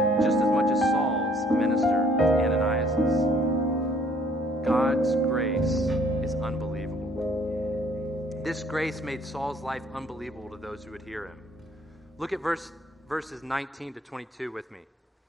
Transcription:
0, 0, Header, 1, 2, 480
1, 0, Start_track
1, 0, Key_signature, -4, "major"
1, 0, Tempo, 1357466
1, 781, Tempo, 1574803
1, 1261, Tempo, 1780415
1, 1741, Time_signature, 4, 2, 24, 8
1, 1741, Tempo, 1608579
1, 2701, Tempo, 1675978
1, 3661, Tempo, 1630435
1, 4094, End_track
2, 0, Start_track
2, 0, Title_t, "Grand piano"
2, 0, Program_c, 0, 0
2, 0, Control_c, 0, 64, 127
2, 0, Note_on_c, 0, 44, 36
2, 0, Note_on_c, 0, 72, 54
2, 0, Note_on_c, 0, 75, 54
2, 0, Note_on_c, 0, 80, 70
2, 53, Note_off_c, 0, 44, 0
2, 63, Note_on_c, 0, 58, 27
2, 64, Note_on_c, 0, 60, 29
2, 65, Note_on_c, 0, 63, 30
2, 277, Note_off_c, 0, 75, 0
2, 278, Note_off_c, 0, 72, 0
2, 287, Note_on_c, 0, 79, 62
2, 290, Note_off_c, 0, 80, 0
2, 517, Note_off_c, 0, 58, 0
2, 518, Note_off_c, 0, 60, 0
2, 518, Note_off_c, 0, 63, 0
2, 530, Note_on_c, 0, 58, 31
2, 531, Note_on_c, 0, 60, 33
2, 533, Note_on_c, 0, 63, 32
2, 646, Note_on_c, 0, 77, 58
2, 651, Note_off_c, 0, 79, 0
2, 767, Note_off_c, 0, 58, 0
2, 768, Note_off_c, 0, 60, 0
2, 769, Note_off_c, 0, 63, 0
2, 774, Note_on_c, 0, 75, 60
2, 776, Note_on_c, 0, 70, 41
2, 777, Note_on_c, 0, 39, 34
2, 778, Note_off_c, 0, 77, 0
2, 778, Note_on_c, 0, 72, 47
2, 1005, Note_off_c, 0, 39, 0
2, 1013, Note_on_c, 0, 58, 30
2, 1014, Note_on_c, 0, 60, 29
2, 1015, Note_on_c, 0, 63, 35
2, 1490, Note_off_c, 0, 70, 0
2, 1490, Note_off_c, 0, 72, 0
2, 1492, Note_off_c, 0, 58, 0
2, 1492, Note_off_c, 0, 60, 0
2, 1493, Note_off_c, 0, 63, 0
2, 1499, Note_on_c, 0, 72, 41
2, 1500, Note_off_c, 0, 75, 0
2, 1502, Note_on_c, 0, 58, 23
2, 1503, Note_on_c, 0, 60, 22
2, 1505, Note_on_c, 0, 63, 24
2, 1729, Note_off_c, 0, 58, 0
2, 1730, Note_off_c, 0, 60, 0
2, 1731, Note_off_c, 0, 63, 0
2, 1732, Note_off_c, 0, 72, 0
2, 1736, Note_on_c, 0, 72, 36
2, 1740, Note_on_c, 0, 39, 25
2, 1741, Note_on_c, 0, 32, 27
2, 1748, Control_c, 0, 64, 0
2, 1829, Control_c, 0, 64, 127
2, 2216, Note_on_c, 0, 68, 21
2, 2218, Note_off_c, 0, 72, 0
2, 2222, Note_on_c, 0, 72, 21
2, 2228, Note_on_c, 0, 75, 20
2, 3040, Note_off_c, 0, 32, 0
2, 3040, Note_off_c, 0, 39, 0
2, 3497, Note_off_c, 0, 68, 0
2, 3503, Note_off_c, 0, 72, 0
2, 3508, Note_off_c, 0, 75, 0
2, 4094, End_track
0, 0, End_of_file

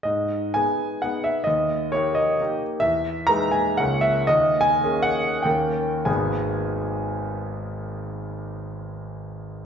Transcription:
0, 0, Header, 1, 2, 480
1, 0, Start_track
1, 0, Key_signature, 5, "minor"
1, 0, Tempo, 493016
1, 49, Time_signature, 3, 2, 24, 8
1, 1010, Tempo, 451128
1, 3410, Tempo, 495050
1, 4370, Tempo, 551978
1, 4850, Tempo, 617920
1, 6770, Tempo, 599401
1, 8646, End_track
2, 0, Start_track
2, 0, Title_t, "Grand piano"
2, 0, Program_c, 0, 0
2, 32, Note_on_c, 0, 75, 66
2, 49, Note_on_c, 0, 44, 46
2, 253, Control_c, 0, 64, 127
2, 522, Note_off_c, 0, 44, 0
2, 525, Note_on_c, 0, 80, 75
2, 527, Note_off_c, 0, 75, 0
2, 542, Control_c, 0, 64, 0
2, 542, Note_on_c, 0, 59, 35
2, 549, Note_on_c, 0, 63, 32
2, 550, Note_on_c, 0, 68, 38
2, 974, Note_off_c, 0, 59, 0
2, 977, Note_off_c, 0, 63, 0
2, 978, Note_off_c, 0, 68, 0
2, 991, Note_on_c, 0, 78, 68
2, 1005, Note_off_c, 0, 80, 0
2, 1012, Note_on_c, 0, 59, 31
2, 1017, Note_on_c, 0, 63, 33
2, 1020, Note_on_c, 0, 68, 32
2, 1224, Note_on_c, 0, 76, 69
2, 1241, Note_off_c, 0, 78, 0
2, 1436, Note_on_c, 0, 75, 73
2, 1440, Note_off_c, 0, 59, 0
2, 1443, Note_off_c, 0, 63, 0
2, 1444, Note_off_c, 0, 68, 0
2, 1468, Note_off_c, 0, 76, 0
2, 1471, Note_on_c, 0, 39, 50
2, 1681, Control_c, 0, 64, 127
2, 1944, Note_off_c, 0, 75, 0
2, 1947, Note_off_c, 0, 39, 0
2, 1947, Note_on_c, 0, 73, 73
2, 1969, Note_on_c, 0, 58, 39
2, 1976, Note_on_c, 0, 63, 40
2, 1976, Note_on_c, 0, 67, 42
2, 2191, Note_on_c, 0, 75, 71
2, 2209, Note_off_c, 0, 73, 0
2, 2417, Note_off_c, 0, 58, 0
2, 2420, Note_off_c, 0, 63, 0
2, 2420, Note_off_c, 0, 67, 0
2, 2464, Control_c, 0, 64, 0
2, 2465, Note_on_c, 0, 58, 38
2, 2471, Note_on_c, 0, 63, 37
2, 2471, Note_on_c, 0, 67, 38
2, 2678, Note_off_c, 0, 75, 0
2, 2883, Note_off_c, 0, 58, 0
2, 2885, Note_on_c, 0, 76, 86
2, 2886, Note_off_c, 0, 63, 0
2, 2886, Note_off_c, 0, 67, 0
2, 2905, Note_on_c, 0, 40, 51
2, 3122, Control_c, 0, 64, 127
2, 3381, Note_on_c, 0, 82, 101
2, 3387, Note_off_c, 0, 40, 0
2, 3391, Note_off_c, 0, 76, 0
2, 3406, Note_on_c, 0, 56, 45
2, 3408, Note_on_c, 0, 63, 43
2, 3408, Note_on_c, 0, 71, 43
2, 3626, Note_on_c, 0, 80, 71
2, 3640, Note_off_c, 0, 82, 0
2, 3851, Note_off_c, 0, 56, 0
2, 3852, Note_off_c, 0, 63, 0
2, 3852, Note_off_c, 0, 71, 0
2, 3877, Note_on_c, 0, 78, 77
2, 3878, Note_off_c, 0, 80, 0
2, 3898, Note_on_c, 0, 58, 44
2, 3901, Note_on_c, 0, 37, 54
2, 3902, Note_on_c, 0, 61, 41
2, 3904, Control_c, 0, 64, 0
2, 3908, Note_on_c, 0, 70, 41
2, 4076, Control_c, 0, 64, 127
2, 4106, Note_on_c, 0, 76, 82
2, 4121, Note_off_c, 0, 78, 0
2, 4334, Note_off_c, 0, 58, 0
2, 4336, Note_off_c, 0, 61, 0
2, 4339, Note_off_c, 0, 70, 0
2, 4358, Note_off_c, 0, 76, 0
2, 4359, Note_on_c, 0, 75, 90
2, 4360, Note_off_c, 0, 37, 0
2, 4377, Note_on_c, 0, 39, 56
2, 4378, Control_c, 0, 64, 0
2, 4573, Control_c, 0, 64, 127
2, 4651, Note_on_c, 0, 80, 92
2, 4675, Note_off_c, 0, 75, 0
2, 4839, Note_off_c, 0, 39, 0
2, 4850, Note_on_c, 0, 58, 43
2, 4853, Note_on_c, 0, 61, 44
2, 4857, Note_on_c, 0, 68, 51
2, 4994, Note_off_c, 0, 80, 0
2, 4998, Note_on_c, 0, 78, 88
2, 5295, Note_off_c, 0, 58, 0
2, 5297, Note_off_c, 0, 61, 0
2, 5299, Note_off_c, 0, 68, 0
2, 5308, Note_on_c, 0, 79, 67
2, 5322, Note_off_c, 0, 78, 0
2, 5330, Note_on_c, 0, 58, 39
2, 5331, Note_on_c, 0, 39, 54
2, 5334, Note_on_c, 0, 61, 40
2, 5338, Control_c, 0, 64, 0
2, 5340, Note_on_c, 0, 70, 38
2, 5505, Control_c, 0, 64, 127
2, 5785, Note_off_c, 0, 58, 0
2, 5787, Note_off_c, 0, 61, 0
2, 5790, Note_off_c, 0, 39, 0
2, 5790, Note_off_c, 0, 70, 0
2, 5796, Note_on_c, 0, 80, 68
2, 5801, Note_on_c, 0, 39, 45
2, 5803, Note_on_c, 0, 32, 58
2, 5803, Note_on_c, 0, 56, 43
2, 5805, Note_off_c, 0, 79, 0
2, 5809, Note_on_c, 0, 63, 50
2, 5811, Note_on_c, 0, 59, 45
2, 5813, Note_on_c, 0, 68, 45
2, 5826, Control_c, 0, 64, 0
2, 5990, Control_c, 0, 64, 127
2, 8646, Note_off_c, 0, 32, 0
2, 8646, Note_off_c, 0, 39, 0
2, 8646, Note_off_c, 0, 56, 0
2, 8646, Note_off_c, 0, 59, 0
2, 8646, Note_off_c, 0, 63, 0
2, 8646, Note_off_c, 0, 68, 0
2, 8646, Note_off_c, 0, 80, 0
2, 8646, End_track
0, 0, End_of_file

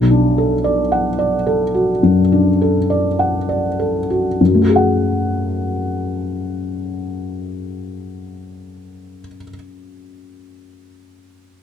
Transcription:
0, 0, Header, 1, 2, 480
1, 0, Start_track
1, 0, Key_signature, 3, "minor"
1, 0, Tempo, 1098901
1, 881, Tempo, 1165049
1, 1361, Tempo, 1217039
1, 1839, Time_signature, 4, 2, 24, 8
1, 4690, End_track
2, 0, Start_track
2, 0, Title_t, "Felt piano"
2, 0, Program_c, 0, 0
2, 0, Control_c, 0, 64, 127
2, 0, Note_on_c, 0, 35, 44
2, 46, Note_on_c, 0, 62, 32
2, 166, Note_on_c, 0, 69, 31
2, 232, Note_off_c, 0, 62, 0
2, 281, Note_on_c, 0, 74, 35
2, 351, Note_off_c, 0, 69, 0
2, 401, Note_on_c, 0, 78, 33
2, 469, Note_off_c, 0, 74, 0
2, 518, Note_on_c, 0, 74, 33
2, 590, Note_off_c, 0, 78, 0
2, 640, Note_on_c, 0, 69, 31
2, 710, Note_off_c, 0, 74, 0
2, 762, Note_on_c, 0, 66, 28
2, 834, Note_off_c, 0, 69, 0
2, 867, Note_off_c, 0, 35, 0
2, 886, Note_on_c, 0, 42, 28
2, 954, Note_off_c, 0, 66, 0
2, 1006, Note_on_c, 0, 62, 27
2, 1073, Note_off_c, 0, 42, 0
2, 1128, Note_on_c, 0, 69, 27
2, 1194, Note_off_c, 0, 62, 0
2, 1245, Note_on_c, 0, 74, 28
2, 1316, Note_off_c, 0, 69, 0
2, 1365, Note_on_c, 0, 78, 29
2, 1434, Note_off_c, 0, 74, 0
2, 1482, Note_on_c, 0, 74, 24
2, 1552, Note_off_c, 0, 78, 0
2, 1602, Note_on_c, 0, 69, 23
2, 1673, Note_off_c, 0, 74, 0
2, 1724, Note_on_c, 0, 66, 23
2, 1793, Note_off_c, 0, 69, 0
2, 1841, Note_off_c, 0, 66, 0
2, 1844, Note_on_c, 0, 42, 29
2, 1847, Control_c, 0, 64, 0
2, 1872, Note_on_c, 0, 54, 31
2, 1899, Note_on_c, 0, 57, 26
2, 1927, Control_c, 0, 64, 127
2, 1928, Note_on_c, 0, 66, 27
2, 1955, Note_on_c, 0, 68, 32
2, 1982, Note_on_c, 0, 78, 29
2, 3737, Note_off_c, 0, 42, 0
2, 3764, Note_off_c, 0, 54, 0
2, 3791, Note_off_c, 0, 57, 0
2, 3820, Note_off_c, 0, 66, 0
2, 3847, Note_off_c, 0, 68, 0
2, 3874, Note_off_c, 0, 78, 0
2, 4690, End_track
0, 0, End_of_file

